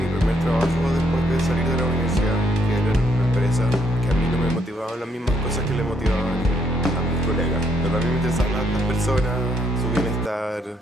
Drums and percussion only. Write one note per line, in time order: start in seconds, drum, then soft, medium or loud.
0.21 kick loud
0.21 ride medium
0.61 snare loud
0.61 ride medium
1.00 ride medium
1.39 ride medium
1.78 ride medium
2.17 kick loud
2.17 ride medium
2.56 ride medium
2.95 kick loud
2.95 ride medium
3.34 ride medium
3.72 snare loud
3.72 ride medium
4.11 kick loud
4.11 ride medium
4.50 ride medium
4.88 ride medium
5.27 kick loud
5.27 ride medium
5.67 ride medium
6.06 kick loud
6.06 ride medium
6.45 kick loud
6.45 ride medium
6.83 snare loud
6.83 ride medium
7.23 ride medium
7.62 ride medium
7.84 snare soft
8.01 ride medium
8.40 kick medium
8.40 ride medium
8.79 ride medium
9.18 kick loud
9.18 ride loud
9.57 ride medium
9.95 snare loud
9.95 ride medium